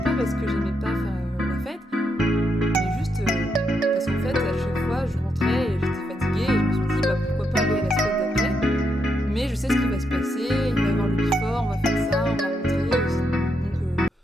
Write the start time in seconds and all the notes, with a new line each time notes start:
Already playing: E5
0.05 C#2 G#3 B3 C#4 E4
0.47 G#3 B3 C#4 E4
0.85 B1 G#3 B3 C#4 E4
1.39 C#2 G#3 B3 C#4 E4
1.92 G#3 B3 C#4 E4
2.19 A1 A3 C#4 E4 G#4
2.61 A3 C#4 E4 G#4
2.75 F#5
3.00 G#1
3.26 A3 C#4 E4 G#4 E5
3.54 A1 C#5
3.68 A3 C#4 E4 G#4
3.82 C#5
4.07 F#1 A3 C#4 E4 G#4
4.34 E1 F#3 B3 E4 F#4 B4
4.75 F#3 B3 E4 F#4
5.14 E1
5.41 F#3 B3 E4 F#4
5.68 F#1
5.82 F#3 B3 E4 F#4
6.21 F#1 F#3 B3 E4 F#4
6.48 G#1 G#3 C4 D#4 F#4
6.89 G#3 C4 D#4 F#4
7.03 C5
7.28 F#1
7.55 G#3 C4 D#4 F#4 D#5
7.82 G#1
7.91 F#5
7.96 G#3 C4 D#4 F#4 D#5
8.35 C2 G#3 C4 D#4 F#4 E5
8.62 C#2 B3 C#4 E4 G#4
9.04 B3 C#4 E4 G#4
9.43 B1
9.69 B3 C#4 E4 G#4
9.96 C#2
10.11 B3 C#4 E4 G#4
10.50 G#1 B3 C#4 E4 G#4
10.76 A1 A3 C#4 E4 G#4
11.18 A3 C#4 E4 G#4
11.32 F#5
11.57 G#1
11.84 A3 C#4 E4 G#4 E5
12.11 A1 C#5
12.25 A3 C#4 E4 G#4
12.39 C#5
12.64 F#1 A3 C#4 E4 G#4
12.91 E1 F#3 B3 E4 F#4 B4
13.32 F#3 B3 E4 F#4
13.71 E1
13.98 F#3 B3 E4 F#4